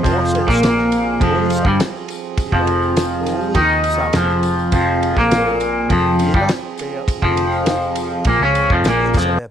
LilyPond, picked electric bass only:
\new Staff \with { instrumentName = "Picked electric bass" } { \clef bass \time 4/4 \key f \minor \tempo 4 = 102 f,,8. bes,,4~ bes,,16 f,,8. g,,16 r4 | r16 f,,4.~ f,,16 ees,4 f,,4 | f,,8. bes,,4~ bes,,16 f,,8. g,,16 r4 | r16 f,,4.~ f,,16 bes,,16 des,8 f,,16 bes,,8 f,,8 | }